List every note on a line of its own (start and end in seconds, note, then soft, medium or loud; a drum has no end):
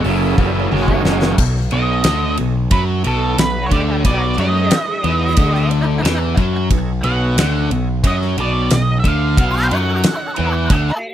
0.04 0.33 F#1 medium
0.04 0.35 F#2 medium
0.04 0.35 C#3 medium
0.04 1.35 F#3 medium
0.04 open hi-hat medium
0.08 1.36 A#3 medium
0.08 0.38 E4 medium
0.08 1.36 G#4 medium
0.08 0.40 A4 loud
0.38 0.67 F#1 medium
0.38 0.68 F#2 medium
0.38 0.68 E3 medium
0.38 kick medium
0.43 0.72 E4 medium
0.43 0.74 A4 medium
0.71 1.01 F#1 medium
0.71 1.01 F#2 medium
0.71 1.01 D#3 medium
0.71 high tom medium
0.76 1.36 C#4 medium
0.76 1.39 F#4 loud
0.88 kick medium
1.05 1.34 F#1 medium
1.05 1.35 F#2 medium
1.05 1.35 D#3 medium
1.05 snare medium
1.22 snare medium
1.38 1.69 B1 medium
1.38 1.65 B2 medium
1.38 1.61 D#4 medium
1.38 1.61 A4 medium
1.38 kick loud
1.38 crash loud
1.43 1.61 C#5 medium
1.56 snare soft
1.71 2.03 B1 medium
1.71 2.04 B2 medium
1.71 2.56 A4 medium
1.71 2.56 C#5 medium
1.71 2.35 D#5 loud
1.71 2.55 D#5 medium
1.71 ride medium
2.04 2.36 D2 medium
2.04 2.37 D3 loud
2.04 snare loud
2.04 ride medium
2.37 2.70 B1 medium
2.37 2.65 B2 medium
2.37 ride medium
2.71 3.03 F#2 medium
2.71 3.04 F#3 loud
2.71 2.81 B4 medium
2.71 kick loud
2.71 ride loud
3.04 3.36 B1 medium
3.04 3.37 B2 loud
3.04 3.39 A4 medium
3.04 ride medium
3.38 3.69 B1 medium
3.38 3.65 B2 medium
3.38 3.66 B4 medium
3.38 snare loud
3.38 ride medium
3.66 4.03 D3 medium
3.66 3.72 C#5 medium
3.71 4.02 D2 medium
3.71 3.81 D5 medium
3.71 kick medium
3.71 ride medium
4.05 4.36 B1 medium
4.05 4.37 B2 loud
4.05 4.26 D#4 medium
4.05 4.26 A4 medium
4.05 4.26 C#5 medium
4.05 4.37 D5 medium
4.05 kick loud
4.05 ride loud
4.38 4.69 F#2 medium
4.38 4.70 F#3 medium
4.38 5.22 D#4 medium
4.38 5.23 A4 medium
4.38 5.23 B4 medium
4.38 5.68 D#5 medium
4.38 ride medium
4.71 snare loud
4.71 ride medium
5.04 5.35 E2 medium
5.04 5.37 E3 medium
5.04 ride medium
5.37 6.01 D2 medium
5.37 6.02 D3 loud
5.37 kick loud
5.37 ride medium
5.55 snare soft
5.71 ride medium
6.03 6.35 E2 medium
6.03 6.36 E3 loud
6.03 snare loud
6.03 ride medium
6.37 6.69 F#2 medium
6.37 6.70 F#3 medium
6.37 kick medium
6.37 ride medium
6.70 7.02 B1 medium
6.70 6.98 B2 medium
6.70 6.92 D#4 medium
6.70 6.93 A4 medium
6.70 6.93 C#5 loud
6.70 kick loud
6.70 ride medium
7.03 7.36 B1 medium
7.03 7.37 B2 medium
7.03 7.89 A4 medium
7.03 7.89 C#5 medium
7.03 7.88 D#5 medium
7.03 7.67 F#5 loud
7.03 ride medium
7.37 7.68 D2 medium
7.37 7.71 D3 loud
7.37 snare loud
7.37 ride medium
7.70 8.02 B1 medium
7.70 7.98 B2 medium
7.70 ride medium
8.03 8.35 F#2 medium
8.03 8.38 F#3 loud
8.03 8.16 D#5 medium
8.03 kick loud
8.03 ride medium
8.22 snare soft
8.37 8.69 B1 medium
8.37 8.71 B2 medium
8.37 8.70 D5 medium
8.37 ride medium
8.70 9.03 B1 medium
8.70 8.98 B2 medium
8.70 8.99 D#5 medium
8.70 snare loud
8.70 ride loud
9.00 9.06 E5 medium
9.04 9.36 D2 medium
9.04 9.37 D3 loud
9.04 kick medium
9.04 ride medium
9.08 9.38 F5 medium
9.37 9.68 B1 medium
9.37 9.71 B2 medium
9.37 9.59 D#4 medium
9.37 9.59 A4 medium
9.37 9.60 C#5 medium
9.37 9.73 F5 loud
9.37 kick loud
9.37 ride medium
9.71 10.02 F#2 medium
9.71 10.04 F#3 medium
9.71 10.54 D#4 medium
9.71 10.55 A4 medium
9.71 10.55 C#5 medium
9.71 10.94 F#5 medium
9.71 ride medium
10.03 snare loud
10.03 ride loud
10.36 10.70 E2 medium
10.36 10.70 E3 loud
10.36 ride medium
10.70 10.94 D2 medium
10.70 10.94 D3 loud
10.70 kick loud
10.70 ride medium